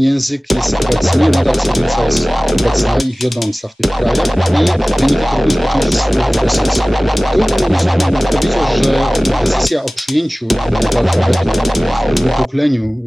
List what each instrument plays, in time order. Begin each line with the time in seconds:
0.50 wobble bass F1, closed hi-hat
0.71 wobble bass F1
0.82 closed hi-hat
0.92 closed hi-hat
1.03 wobble bass F2
1.13 closed hi-hat
1.33 closed hi-hat
1.44 wobble bass F1
1.54 closed hi-hat
1.65 closed hi-hat
1.75 wobble bass D#1, closed hi-hat
2.17 closed hi-hat
2.48 closed hi-hat
2.58 wobble bass G#1, closed hi-hat
2.79 closed hi-hat
3.00 closed hi-hat
3.21 closed hi-hat
3.32 closed hi-hat
3.42 closed hi-hat
3.83 wobble bass F1, closed hi-hat
4.04 wobble bass F1
4.15 closed hi-hat
4.25 closed hi-hat
4.36 wobble bass F2
4.46 closed hi-hat
4.67 closed hi-hat
4.78 wobble bass F1
4.88 closed hi-hat
4.98 closed hi-hat
5.08 wobble bass D#1, closed hi-hat
5.50 closed hi-hat
5.82 closed hi-hat
5.92 wobble bass G#1, closed hi-hat
6.13 closed hi-hat
6.33 wobble bass G1, closed hi-hat
6.54 closed hi-hat
6.65 closed hi-hat
6.75 wobble bass G#1, closed hi-hat
7.17 wobble bass F1, closed hi-hat
7.38 wobble bass F1
7.48 closed hi-hat
7.58 closed hi-hat
7.69 wobble bass F2
7.79 closed hi-hat
8.00 closed hi-hat
8.11 wobble bass F1
8.21 closed hi-hat
8.32 closed hi-hat
8.42 wobble bass D#1, closed hi-hat
8.83 closed hi-hat
9.15 closed hi-hat
9.25 wobble bass F1, closed hi-hat
9.46 closed hi-hat
9.67 closed hi-hat
9.88 closed hi-hat
9.98 closed hi-hat
10.08 closed hi-hat
10.50 wobble bass F1, closed hi-hat
10.71 wobble bass F1
10.82 closed hi-hat
10.92 closed hi-hat
11.03 wobble bass F2
11.13 closed hi-hat
11.33 closed hi-hat
11.44 wobble bass F1
11.54 closed hi-hat
11.65 closed hi-hat
11.75 wobble bass D#1, closed hi-hat
12.17 closed hi-hat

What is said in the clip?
język jest obecny, nadal cyrylica jest obecna i wiodąca w tych krajach i wynika to również po części z wpływów rosyjskich. Tu bym powiedział, że decyzja o przyjęciu innego alfabetu i wypukleniu